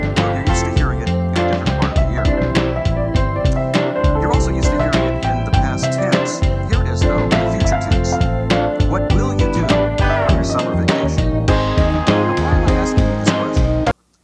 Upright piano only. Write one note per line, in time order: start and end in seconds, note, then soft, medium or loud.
0.00 0.88 A4 medium
0.47 1.32 F3 soft
0.47 1.32 A3 soft
0.47 1.32 C4 medium
1.91 1.96 D#5 medium
1.97 2.02 E5 medium
2.18 2.35 E5 medium
2.26 2.65 E3 medium
2.26 2.65 G3 soft
2.26 2.66 C4 medium
2.37 2.55 C5 medium
2.56 2.74 D5 medium
2.76 2.96 E5 medium
2.96 3.01 D5 medium
3.16 3.36 C5 medium
3.36 3.54 D5 medium
3.56 3.76 E5 medium
3.76 3.93 D5 medium
3.96 4.15 C5 medium
4.15 4.42 A4 medium
4.34 4.73 E3 medium
4.34 4.74 G3 soft
4.34 4.74 C4 medium
4.65 4.79 C5 medium
4.80 5.21 E5 loud
5.24 5.51 G5 loud
5.53 5.80 E3 soft
5.53 5.80 G3 soft
5.53 5.80 C4 medium
5.53 5.84 G5 loud
5.83 5.98 E5 medium
5.98 6.12 D5 medium
6.13 6.68 C5 medium
7.02 7.87 F3 medium
7.02 7.87 A3 soft
7.02 7.87 C4 medium
7.02 7.32 C5 medium
7.32 7.63 E5 loud
7.65 7.71 E5 medium
7.72 8.11 F5 medium
7.91 8.18 F3 soft
7.91 8.18 A3 soft
7.91 8.18 C4 medium
8.12 8.39 F5 medium
9.10 9.50 D3 medium
9.10 9.50 G3 medium
9.10 9.50 B3 medium
9.40 9.61 B4 medium
9.63 9.70 E5 medium
9.70 10.11 D5 medium
10.10 10.50 E5 medium
10.28 11.14 F3 medium
10.28 11.15 G3 medium
10.28 11.15 C#4 medium
10.50 10.77 D#5 medium
11.48 11.83 C4 loud
11.48 11.83 D#4 loud
11.48 11.83 G#4 loud
11.48 11.83 C5 loud
11.48 11.83 D#5 loud
12.08 12.42 C4 medium
12.08 12.42 D#4 medium
12.08 12.43 G#4 medium
12.08 12.43 C5 medium
12.08 12.43 D#5 loud
12.68 13.02 C4 medium
12.68 13.02 D#4 medium
12.68 13.02 G#4 medium
12.68 13.02 C5 medium
12.68 13.02 D#5 medium
13.27 13.61 C4 medium
13.27 13.61 D#4 medium
13.27 13.61 G#4 medium
13.27 13.62 C5 medium
13.27 13.61 D#5 loud
13.86 13.91 C#4 loud
13.86 13.91 F4 loud
13.86 13.91 A#4 loud
13.86 13.91 C#5 loud
13.86 13.91 F5 loud